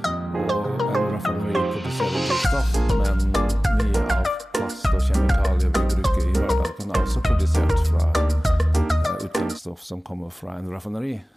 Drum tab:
CC |----------------|x---------------|----------------|----------------|
HH |----------------|--x---x---x---x-|--x---x---x---x-|--x---x---x---x-|
SH |----------------|xxxxxxxxxxxxxxxx|xxxxxxxxxxxxxxxx|xxxxxxxxxxxxxxxx|
SD |----------------|------r--r----r-|----r-r-----r-r-|------r--r----r-|
BD |----------------|o--o----o-------|o--o----o-----o-|o--o----o-------|